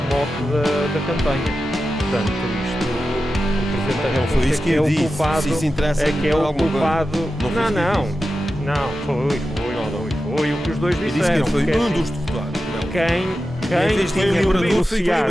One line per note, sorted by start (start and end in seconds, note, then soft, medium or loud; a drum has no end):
0.00 0.10 B2 loud
0.00 0.11 E3 loud
0.00 0.63 E4 medium
0.00 0.63 B4 medium
0.00 0.63 F#5 medium
0.10 0.36 E1 loud
0.10 0.37 E2 loud
0.10 0.37 B2 medium
0.10 0.38 E3 loud
0.10 kick loud
0.10 open hi-hat medium
0.38 0.63 E1 medium
0.38 0.59 E2 medium
0.38 0.60 B2 medium
0.63 1.15 G1 loud
0.63 1.17 G2 loud
0.63 1.18 D3 loud
0.63 1.18 G3 medium
0.63 1.18 G3 loud
0.63 1.18 D4 medium
0.63 1.18 A4 medium
0.63 snare loud
0.63 open hi-hat medium
1.18 1.44 E1 medium
1.18 1.45 E2 medium
1.18 1.45 B2 loud
1.18 1.45 E3 loud
1.18 1.46 E4 medium
1.18 1.46 B4 medium
1.18 1.46 F#5 medium
1.18 kick loud
1.18 open hi-hat medium
1.45 1.96 D2 loud
1.45 1.98 D3 medium
1.45 1.99 A3 medium
1.45 1.99 D4 medium
1.45 1.99 D4 loud
1.45 2.00 A4 medium
1.45 1.99 E5 medium
1.45 kick loud
1.73 snare loud
1.73 open hi-hat medium
1.99 2.25 G1 loud
1.99 2.26 G2 loud
1.99 2.26 D3 medium
1.99 2.26 G3 loud
1.99 2.27 E4 medium
1.99 2.27 B4 medium
1.99 2.27 F#5 medium
1.99 kick loud
1.99 crash loud
2.26 2.77 B1 loud
2.26 2.79 B2 loud
2.26 2.80 F#3 loud
2.26 3.34 B3 medium
2.26 2.80 B3 loud
2.26 3.34 F#4 medium
2.26 2.80 C#5 medium
2.26 kick loud
2.80 3.31 E1 loud
2.80 3.34 E2 loud
2.80 3.34 B2 medium
2.80 3.35 E3 medium
2.80 3.34 E3 loud
2.80 snare loud
2.80 open hi-hat medium
3.34 3.85 G1 medium
3.34 3.88 G2 medium
3.34 3.87 D3 medium
3.34 3.88 G3 loud
3.34 3.89 G3 medium
3.34 3.88 D4 medium
3.34 3.88 A4 medium
3.34 kick loud
3.34 open hi-hat medium
3.88 4.40 A1 loud
3.88 4.42 A2 medium
3.88 4.42 E3 medium
3.88 4.42 A3 loud
3.88 4.42 A3 medium
3.88 4.43 E4 medium
3.88 4.43 B4 medium
3.88 snare medium
4.16 mid tom medium
4.29 floor tom medium
4.42 4.65 G1 medium
4.42 4.68 G2 medium
4.42 4.68 D3 medium
4.42 4.69 G3 medium
4.42 kick loud
4.42 open hi-hat medium
4.70 4.91 G1 medium
4.70 4.95 G2 medium
4.70 4.95 D3 medium
4.97 5.40 G1 medium
4.97 5.22 G2 medium
4.97 5.22 D3 medium
4.97 snare medium
4.97 open hi-hat medium
5.24 5.50 G2 medium
5.24 5.50 D3 medium
5.24 5.50 G3 loud
5.24 kick medium
5.51 5.73 G1 medium
5.51 5.76 G2 medium
5.51 5.76 D3 medium
5.51 open hi-hat medium
5.78 6.00 G1 medium
5.78 6.03 G2 medium
5.78 6.03 D3 medium
5.78 kick medium
6.05 6.27 G1 medium
6.05 6.31 G2 medium
6.05 6.31 D3 medium
6.05 6.31 G3 medium
6.05 snare loud
6.05 open hi-hat medium
6.32 6.54 G1 medium
6.32 6.57 G2 medium
6.32 6.57 D3 medium
6.32 kick medium
6.59 6.81 G1 medium
6.59 6.85 G2 medium
6.59 6.85 D3 medium
6.59 6.85 G3 medium
6.59 kick loud
6.59 open hi-hat medium
6.86 7.08 G1 medium
6.86 7.11 G2 medium
6.86 7.11 D3 medium
7.13 7.56 G1 medium
7.13 7.38 G2 medium
7.13 7.38 D3 medium
7.13 snare loud
7.13 open hi-hat medium
7.40 7.66 G2 medium
7.40 7.66 D3 medium
7.40 7.66 G3 medium
7.40 kick medium
7.67 7.89 G1 medium
7.67 7.92 G2 medium
7.67 7.93 D3 medium
7.67 open hi-hat medium
7.94 8.16 G1 medium
7.94 8.19 G2 medium
7.94 8.20 D3 medium
7.94 kick medium
8.21 8.43 G1 medium
8.21 8.47 G2 medium
8.21 8.47 D3 medium
8.21 8.48 G3 medium
8.21 snare loud
8.21 open hi-hat medium
8.48 8.70 C#2 medium
8.48 8.73 G2 medium
8.48 8.73 D3 medium
8.48 kick medium
8.75 8.97 D2 medium
8.75 9.02 D3 medium
8.75 9.02 A3 medium
8.75 9.02 D4 loud
8.75 kick loud
8.75 open hi-hat medium
9.03 9.24 D2 medium
9.03 9.28 D3 medium
9.03 9.28 A3 medium
9.30 9.73 D2 medium
9.30 9.54 D3 medium
9.30 9.55 A3 medium
9.30 snare loud
9.30 open hi-hat medium
9.57 9.82 D3 medium
9.57 9.83 A3 medium
9.57 9.83 D4 medium
9.57 kick medium
9.84 10.06 D2 medium
9.84 10.09 D3 medium
9.84 10.09 A3 medium
9.84 open hi-hat medium
10.11 10.33 D2 medium
10.11 10.35 D3 medium
10.11 10.36 A3 medium
10.11 kick medium
10.37 10.59 D2 medium
10.37 10.63 D3 medium
10.37 10.63 A3 medium
10.37 10.64 D4 loud
10.37 snare loud
10.37 open hi-hat medium
10.64 10.87 D2 medium
10.64 10.89 D3 medium
10.64 10.89 A3 medium
10.64 kick medium
10.91 11.14 D2 medium
10.91 11.17 D3 medium
10.91 11.17 A3 medium
10.91 11.18 D4 loud
10.91 kick loud
10.91 open hi-hat medium
11.18 11.40 D2 medium
11.18 11.43 D3 medium
11.18 11.43 A3 medium
11.46 11.89 D2 medium
11.46 11.70 D3 medium
11.46 11.71 A3 medium
11.46 snare loud
11.46 open hi-hat medium
11.72 11.98 D3 medium
11.72 11.99 A3 medium
11.72 11.99 D4 loud
11.72 kick medium
12.00 12.22 D2 medium
12.00 12.25 D3 medium
12.00 12.25 A3 medium
12.00 open hi-hat medium
12.28 12.49 D2 medium
12.28 12.52 D3 medium
12.28 12.52 A3 medium
12.28 kick medium
12.54 12.76 D2 medium
12.54 12.80 D3 medium
12.54 12.80 A3 medium
12.54 12.80 D4 medium
12.54 snare loud
12.54 open hi-hat medium
12.81 13.03 D2 medium
12.81 13.06 D3 medium
12.81 13.06 A3 medium
12.81 kick medium
13.07 13.30 E1 medium
13.07 13.33 E2 medium
13.07 13.34 B2 medium
13.07 13.34 E3 medium
13.07 14.81 E4 medium
13.07 14.81 B4 medium
13.07 14.81 F#5 medium
13.07 kick loud
13.07 open hi-hat medium
13.35 13.57 E1 medium
13.35 13.59 E2 medium
13.35 13.59 B2 medium
13.62 14.05 E1 medium
13.62 13.86 E2 medium
13.62 13.87 B2 medium
13.62 snare loud
13.62 open hi-hat medium
13.88 14.14 E2 medium
13.88 14.15 B2 medium
13.88 14.15 E3 loud
13.88 kick medium
14.16 14.38 E1 medium
14.16 14.40 E2 medium
14.16 14.40 B2 medium
14.16 open hi-hat medium
14.43 14.65 E1 medium
14.43 14.67 E2 medium
14.43 14.67 B2 medium
14.43 kick medium
14.70 14.81 E1 medium
14.70 14.81 E2 medium
14.70 14.81 B2 medium
14.70 14.81 E3 loud
14.70 snare loud
14.70 open hi-hat medium